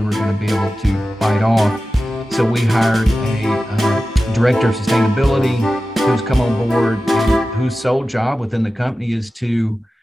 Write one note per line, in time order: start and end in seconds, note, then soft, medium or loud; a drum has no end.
0.11 0.30 C4 medium
0.11 0.30 E4 medium
0.11 0.30 A4 medium
0.11 snare soft
0.11 ride soft
0.48 0.67 C4 medium
0.48 0.67 E4 medium
0.48 0.68 A4 medium
0.48 snare medium
0.48 ride soft
0.67 ride soft
0.84 1.12 G2 medium
0.84 kick medium
0.84 ride soft
1.21 1.39 C4 medium
1.21 1.39 D4 medium
1.21 1.39 G4 medium
1.21 snare medium
1.21 ride soft
1.57 1.76 B3 medium
1.57 1.76 D4 medium
1.57 1.76 G4 medium
1.57 snare medium
1.57 ride soft
1.77 ride soft
1.94 2.22 C3 medium
1.94 kick medium
1.94 ride soft
2.31 2.49 C4 medium
2.31 2.49 E4 medium
2.31 2.50 G4 medium
2.31 snare soft
2.56 snare soft
2.69 2.88 C4 medium
2.69 2.88 E4 medium
2.69 2.88 G4 medium
2.69 snare soft
2.81 snare soft
2.94 snare soft
3.06 3.35 C3 medium
3.06 kick medium
3.06 ride soft
3.26 ride soft
3.43 3.61 C4 medium
3.43 3.61 E4 medium
3.43 3.62 G4 medium
3.43 ride soft
3.78 3.98 C4 medium
3.78 3.98 E4 medium
3.78 3.98 G4 medium
3.78 snare medium
3.78 ride medium
4.16 4.43 A2 medium
4.16 kick medium
4.16 ride soft
4.52 4.70 C4 medium
4.52 4.70 E4 medium
4.52 4.70 A4 medium
4.52 ride soft
4.87 5.06 C4 medium
4.87 5.06 E4 medium
4.87 5.06 A4 medium
4.87 snare medium
4.87 ride soft
5.23 5.51 G2 medium
5.23 kick medium
5.23 ride soft
5.43 ride soft
5.59 5.79 C4 medium
5.59 5.79 D4 medium
5.59 5.79 G4 medium
5.59 ride soft
5.96 6.15 B3 medium
5.96 6.15 D4 medium
5.96 6.15 G4 medium
5.96 snare medium
5.96 ride soft
6.33 6.62 C3 medium
6.33 kick medium
6.33 ride soft
6.69 6.88 C4 medium
6.69 6.88 E4 medium
6.69 6.88 G4 medium
6.69 ride soft
7.07 7.25 C4 medium
7.07 7.25 E4 medium
7.07 7.26 G4 medium
7.07 snare medium
7.19 snare soft
7.27 7.43 C4 medium
7.27 7.43 E4 medium
7.27 7.43 G4 medium
7.27 kick medium
7.27 crash soft